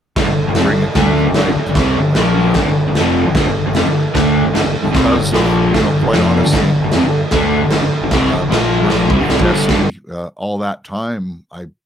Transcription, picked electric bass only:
0.16 G1
0.26 G1
0.46 G1
0.56 F1
0.67 G1
0.95 D2
1.26 G1
1.35 G1
1.45 G1
1.56 muted picked electric bass stroke
1.66 G1
1.75 C2
1.95 G1
2.17 A#1
2.55 G1
2.66 G1
2.87 G1
2.95 F1
3.26 G1
3.35 G1
3.46 G1
3.65 G1
3.75 F1
3.85 G1
4.15 D2
4.43 G1
4.54 G1
4.64 G1
4.76 muted picked electric bass stroke
4.85 G1
4.95 C2
5.15 G1
5.35 A#1
5.75 G1
5.83 G1
6.03 G1
6.13 F1
6.43 G1
6.54 G1
6.63 G1
6.81 G1
6.92 F1
7.02 G1
7.32 D2
7.61 G1
7.71 G1
7.82 G1
7.91 muted picked electric bass stroke
8.01 G1
8.12 C2
8.30 G1
8.49 A#1
8.91 A#1
9.10 C2
9.21 G1
9.30 C2
9.39 A#1
9.50 G1
9.69 G1
9.78 G1

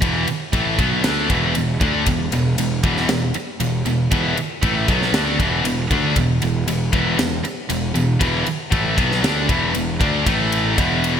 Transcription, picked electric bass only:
0.02 E1
0.28 muted picked electric bass stroke
0.53 A1
0.79 B1
1.05 D2
1.30 E1
1.56 E1
1.81 D2
2.07 E1
2.32 E1
2.58 E1
2.84 E1
3.09 E1
3.35 muted picked electric bass stroke
3.61 E1
3.86 E1
4.12 E1
4.37 muted picked electric bass stroke
4.63 A1
4.88 B1
5.13 D2
5.40 E1
5.64 E1
5.91 D2
6.17 E1
6.43 E1
6.67 E1
6.93 E1
7.19 E1
7.44 muted picked electric bass stroke
7.70 E1
7.95 E1
8.21 E1
8.46 muted picked electric bass stroke
8.72 A1
8.98 B1
9.23 D2
9.49 E1
9.76 E1
10.01 D2
10.27 A1
10.78 E1

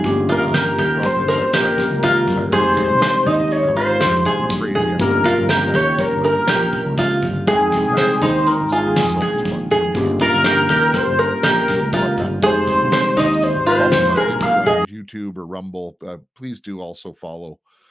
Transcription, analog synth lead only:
0.32 A#4
0.57 A#4
1.05 C5
1.55 A#4
2.03 A#4
2.52 C5
3.26 D#5
3.52 C#5
3.76 C5
5.01 A#4
5.76 C#5
6.00 A#4
6.25 A#4
7.48 G#4
8.22 C5
8.47 A#4
8.72 G#4
10.21 A#4
10.95 C5
11.19 A#4
12.46 C5
13.19 D#5
13.43 C5
13.67 C5
14.19 A#4
14.42 F5
14.67 D#5

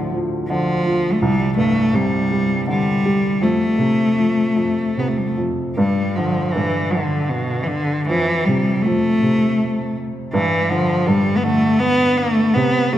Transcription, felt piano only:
Already playing: D2 A2 D3
0.13 F3
0.50 D3
0.86 F3
1.22 C2
1.57 G2
1.93 C3
2.31 G3
2.67 D3
3.05 G3
3.42 F2
3.78 C3
4.18 F3
4.56 F2
4.97 C3
5.38 F2
5.77 G2
6.17 D3
6.56 G2
6.94 D3
8.09 F2
8.48 C3
8.86 F2
9.22 C3
10.34 G2
10.70 D3
11.07 G2
11.44 D3
12.56 C3
12.92 G3

